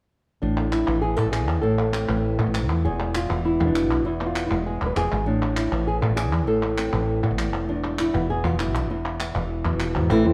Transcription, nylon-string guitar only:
0.42 1.18 A2 medium
0.42 1.03 D4 medium
0.58 1.62 A3 soft
0.72 1.01 E4 medium
0.88 2.08 E3 medium
1.02 1.17 G#4 medium
1.17 1.63 E2 medium
1.17 1.32 A4 medium
1.32 1.61 G#4 medium
1.49 1.62 C4 soft
1.62 2.39 A2 medium
1.62 2.23 A4 medium
1.79 2.08 A3 soft
1.92 2.84 C4 medium
2.09 3.18 E3 medium
2.09 2.39 A3 soft
2.39 2.54 E2 medium
2.39 2.83 A3 soft
2.54 2.69 G#2 soft
2.70 2.85 F2 medium
2.85 4.04 E2 medium
2.85 3.15 G#4 medium
3.01 3.59 G#3 soft
3.15 3.45 F4 medium
3.29 4.29 E3 medium
3.29 3.65 B3 soft
3.45 3.74 E4 medium
3.60 4.04 B2 medium
3.60 4.04 G#3 soft
3.65 4.06 D4 medium
3.75 4.05 E4 medium
4.05 4.80 E2 medium
4.05 4.45 E4 medium
4.21 4.50 B3 soft
4.26 4.46 F4 medium
4.46 5.25 G#3 medium
4.46 4.66 E4 medium
4.51 5.25 B3 soft
4.66 4.86 G#4 medium
4.81 4.95 E2 medium
4.86 4.96 B4 medium
4.96 5.11 F2 medium
4.96 5.27 G#4 loud
5.12 5.27 G#2 medium
5.26 6.02 A2 medium
5.26 5.72 D4 medium
5.57 5.87 E4 medium
5.72 6.93 E3 medium
5.72 6.32 C4 soft
5.87 6.01 G#4 medium
6.02 6.48 E2 medium
6.02 6.16 A4 medium
6.16 6.47 G#4 medium
6.33 6.46 C4 soft
6.47 7.23 A2 medium
6.47 7.08 A4 medium
6.63 7.23 A3 soft
6.78 7.53 C4 medium
6.93 7.72 E3 medium
7.24 7.68 E2 medium
7.24 7.38 A3 soft
7.39 7.67 A3 soft
7.54 7.67 C4 soft
7.69 8.89 E2 medium
7.69 8.14 D4 medium
7.84 8.88 G#3 soft
8.00 8.29 E4 medium
8.14 9.35 E3 medium
8.14 8.75 B3 soft
8.30 8.45 G#4 loud
8.45 8.88 B2 medium
8.45 8.60 F4 medium
8.60 8.89 E4 medium
8.75 9.20 D4 medium
8.90 9.80 E2 medium
8.90 10.11 E4 medium
9.21 10.11 B3 soft
9.36 10.09 E3 medium
9.65 10.09 B2 medium
9.80 9.95 F2 medium
9.95 10.10 G#2 soft
10.10 10.25 E3 medium
10.10 10.25 A3 medium
10.10 10.25 C4 medium
10.10 10.24 E4 medium
10.25 10.33 A3 soft
10.25 10.33 C4 medium
10.25 10.33 E4 medium

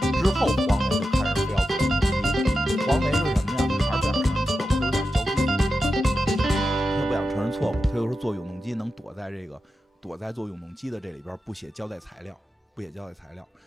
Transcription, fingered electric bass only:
0.03 0.13 D2 medium
0.15 0.24 B1 medium
0.25 0.44 C2 medium
0.48 0.58 C2 medium
0.70 0.89 C2 loud
1.14 1.71 G1 medium
1.80 1.91 D2 medium
1.91 2.01 G1 medium
2.02 2.22 F1 medium
2.23 2.34 F1 medium
2.47 2.67 D2 loud
2.92 3.49 G1 medium
3.59 3.69 D2 medium
3.70 3.79 G2 medium
3.81 4.00 C2 loud
4.03 4.14 C2 medium
4.25 4.45 G#1 loud
4.70 5.28 G1 medium
5.37 5.47 D2 medium
5.49 5.58 G2 medium
5.60 5.79 F1 medium
5.83 5.93 F1 medium
6.05 6.24 F1 loud
6.50 11.34 G1 medium

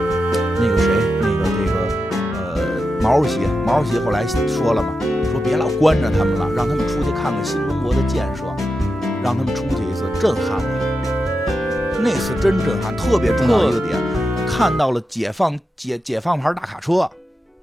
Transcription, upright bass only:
0.10 0.73 F2 medium
0.77 1.40 D#2 loud
1.44 1.64 A#1 medium
1.66 1.87 A1 medium
1.89 2.51 E2 medium
2.55 2.97 D2 medium
2.99 3.41 D2 medium
3.45 4.08 A1 medium
4.11 4.32 D2 medium
4.34 4.75 D2 medium
4.78 5.20 D2 medium
5.23 5.86 A1 medium
5.90 6.11 D2 medium
6.12 6.54 G1 medium
6.56 6.98 G1 medium
7.02 7.65 D2 medium
7.68 7.89 G1 medium
7.91 8.32 C2 medium
8.35 8.77 C2 medium
8.80 9.43 G2 medium
9.47 9.67 C2 medium
9.69 10.10 F2 medium
10.13 10.55 F2 medium
10.58 11.21 C2 medium
11.25 11.46 F2 medium
11.47 11.89 E2 medium
11.92 12.33 E2 medium
12.37 13.00 A1 medium
13.03 13.24 C#2 medium
13.25 13.67 D2 medium
13.71 14.12 D2 medium
14.14 14.78 B1 medium

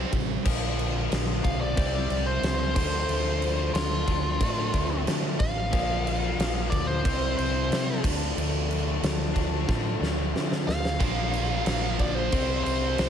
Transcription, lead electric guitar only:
1.44 1.60 F5 medium
1.61 2.25 D5 medium
2.26 2.58 C5 medium
2.59 2.74 C5 loud
2.75 3.71 C5 loud
3.74 5.02 F4 loud
5.39 6.67 F5 loud
6.70 6.87 D5 loud
6.87 7.35 C5 loud
7.37 8.01 C5 loud
10.67 11.96 F5 loud
12.00 12.15 D5 loud
12.15 12.62 C5 medium
12.63 13.09 C5 loud

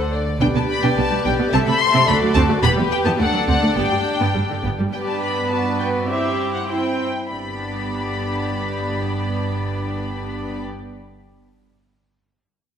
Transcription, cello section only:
0.00 0.19 D3 medium
0.41 0.47 B2 medium
0.55 0.61 B2 medium
0.84 0.89 B2 medium
0.98 1.03 B2 soft
1.11 1.17 B2 medium
1.25 1.31 B2 medium
1.39 1.45 B2 medium
1.53 1.58 C3 medium
1.67 1.72 C3 medium
1.94 2.00 C3 medium
2.08 2.14 D2 medium
2.22 2.27 D2 medium
2.36 2.41 D2 medium
2.50 2.55 D2 medium
2.64 2.69 E2 medium
2.78 2.83 E2 medium
3.06 3.11 E2 medium
3.20 3.25 D2 medium
3.34 3.40 D2 medium
3.48 3.54 D2 medium
3.63 3.69 D2 soft
3.77 3.83 G2 medium
3.92 3.98 G2 medium
4.21 4.27 G2 medium
4.36 4.42 G2 soft
4.51 4.56 G2 soft
4.65 4.71 G2 medium
4.80 4.85 G2 soft
4.94 6.04 B4 medium
6.08 6.68 G4 medium
6.68 6.99 E4 soft
7.31 10.60 G2 soft

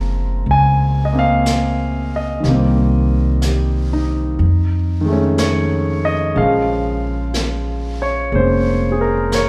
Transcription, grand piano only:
0.00 2.42 F3 soft
0.00 2.44 G#3 soft
0.00 1.11 A#3 soft
0.00 1.14 C4 soft
0.00 0.53 A#5 medium
0.51 1.06 G#5 medium
1.05 1.13 D#5 medium
1.13 2.44 A#3 soft
1.13 2.45 C4 soft
1.19 2.17 F5 medium
2.16 5.04 D#5 medium
2.40 4.38 D#3 soft
2.40 4.40 G3 soft
2.48 4.42 A#3 soft
2.48 4.44 C4 soft
3.44 4.20 G4 soft
3.93 4.62 D#4 soft
5.01 6.34 D#3 soft
5.05 6.36 G#3 soft
5.05 6.38 A3 soft
5.12 6.40 C#4 medium
5.39 6.05 C#5 medium
6.05 6.38 D#5 medium
6.35 9.48 C#3 soft
6.35 9.48 F3 soft
6.35 8.31 G#3 soft
6.35 7.96 F5 medium
8.02 8.32 C#5 medium
8.32 9.48 G#3 soft
8.32 9.48 A#3 soft
8.32 9.48 C#4 soft
8.32 8.91 C5 medium
8.92 8.99 G#4 soft
9.01 9.31 A#4 medium
9.35 9.48 C#5 medium

